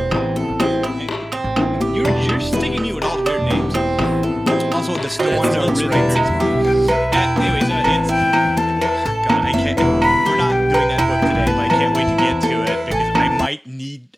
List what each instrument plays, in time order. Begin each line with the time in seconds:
Already playing: nylon-string guitar G3 B3 E4, cuban tres C4
0.10 upright bass A1, nylon-string guitar E3 B3 C4 E4, high bongo, high conga, high timbale, claves
0.35 nylon-string guitar B3 C4 E4, cuban tres A4, high bongo, high conga
0.48 upright bass A1
0.59 nylon-string guitar E3 B3 C4 E4, cuban tres C4, high bongo, high conga, high timbale, low timbale, claves
0.83 nylon-string guitar B3 C4 E4, cuban tres E4, high bongo, high conga, high timbale
1.08 muted nylon-string guitar stroke, high bongo, high conga
1.32 cuban tres C4, high conga, high timbale
1.44 upright bass A1
1.56 nylon-string guitar E3 B3 C4 E4, high bongo, low bongo, high conga, high timbale, low timbale, claves
1.81 nylon-string guitar B3 C4 E4, cuban tres G4, high bongo, high conga
2.04 upright bass E1, nylon-string guitar B2 D3 G3 B3 E4, cuban tres D4, high bongo, high conga
2.29 nylon-string guitar G3 B3 E4, high bongo, high conga, high timbale, claves
2.41 upright bass E1
2.53 nylon-string guitar B2 D3 G3 B3 E4, cuban tres B4, high bongo, high conga, low timbale
2.78 nylon-string guitar G3 B3 E4, high bongo, high timbale
3.02 cuban tres G4, muted nylon-string guitar stroke, high bongo, high conga
3.26 cuban tres D4, high conga, high timbale, claves
3.38 upright bass E1
3.50 nylon-string guitar B2 D3 G3 B3 E4, cuban tres G4, high bongo, low bongo, high conga, low timbale
3.74 nylon-string guitar G3 B3 E4, cuban tres C4, high bongo, high conga, high timbale
3.98 upright bass A1, nylon-string guitar E3 B3 C4 E4, high bongo, high conga, high timbale, claves
4.22 nylon-string guitar B3 C4 E4, cuban tres A4, high bongo, high conga
4.35 upright bass A1
4.46 nylon-string guitar E3 B3 C4 E4, cuban tres C4, high bongo, high conga, high timbale, low timbale, claves
4.71 nylon-string guitar B3 C4 E4, cuban tres E4, high bongo, high conga, high timbale
4.95 muted nylon-string guitar stroke, high bongo, high conga
5.19 cuban tres C4, high conga, high timbale
5.32 upright bass A1
5.44 nylon-string guitar E3 B3 C4 E4, high bongo, low bongo, high conga, high timbale, claves
5.68 nylon-string guitar B3 C4 E4, cuban tres G4, high bongo, high conga, low timbale
5.92 upright bass E1, nylon-string guitar B2 D3 G3 B3 E4, cuban tres E4, flute D5, cowbell, high conga, low agogo
6.16 flute E5, high conga, low agogo, claves
6.28 upright bass E2
6.40 nylon-string guitar B2 D3 G3 B3 E4, cuban tres G4, cowbell, high conga, low timbale
6.53 upright bass B1
6.64 flute G5, cowbell, high conga
6.88 cuban tres B4, flute E5, muted nylon-string guitar stroke, cowbell, high conga, low agogo
7.12 upright bass E1, cuban tres E4, flute G5, high conga, low agogo, claves
7.36 nylon-string guitar D3 G3 B3 E4, flute G5, cowbell, high conga, low timbale
7.48 upright bass B1
7.60 upright bass B1, nylon-string guitar D3 G3 B3 E4, cuban tres B4, high conga
7.70 flute A5
7.84 upright bass A1, nylon-string guitar E3 B3 C4 E4, cowbell, high conga, low agogo, claves
8.09 cuban tres E4, flute G5, high conga
8.21 upright bass A2
8.33 nylon-string guitar E3 B3 C4 E4, cowbell, high conga, low timbale, low agogo, claves
8.45 upright bass E2
8.57 cuban tres A4, flute A5, cowbell, high conga
8.81 cuban tres E4, muted nylon-string guitar stroke, cowbell, high conga, low agogo
9.05 upright bass A1, cuban tres A4, high conga
9.29 nylon-string guitar E3 B3 C4 E4, cowbell, high conga, low timbale, low agogo, claves
9.42 upright bass E2
9.53 upright bass F#1, nylon-string guitar B3 C4 E4, cuban tres E5, cowbell, high conga
9.77 upright bass E1, nylon-string guitar B2 D3 G3 B3 E4, cuban tres E4, cowbell, high conga, low agogo
10.02 flute B5, high conga, low agogo, claves
10.14 upright bass E2
10.25 nylon-string guitar B2 D3 G3 B3 E4, cuban tres G4, cowbell, high conga, low timbale
10.38 upright bass B1
10.50 flute G5, cowbell, high conga
10.74 cuban tres B4, muted nylon-string guitar stroke, cowbell, high conga, low agogo
10.98 upright bass E1, cuban tres E4, high conga, low agogo, claves
11.08 flute G5
11.22 nylon-string guitar D3 G3 B3 E4, cowbell, high conga, low timbale
11.35 upright bass B1
11.46 upright bass G1, nylon-string guitar D3 G3 B3 E4, cuban tres B4, flute A5, high conga
11.70 upright bass A1, nylon-string guitar E3 B3 C4 E4, cowbell, high conga, low agogo, claves
11.95 cuban tres E4, high conga
12.07 upright bass A2
12.18 nylon-string guitar E3 B3 C4 E4, cowbell, high conga, low timbale, low agogo, claves
12.31 upright bass E2
12.43 cuban tres A4, cowbell, high conga
12.67 cuban tres E4, muted nylon-string guitar stroke, cowbell, high conga, low agogo
12.90 upright bass A1, cuban tres A4, flute A5, high conga
13.14 nylon-string guitar E3 B3 C4 E4, cowbell, high conga, low timbale, low agogo, claves
13.27 upright bass E2
13.38 upright bass E2, nylon-string guitar B3 C4 E4, cuban tres E5, cowbell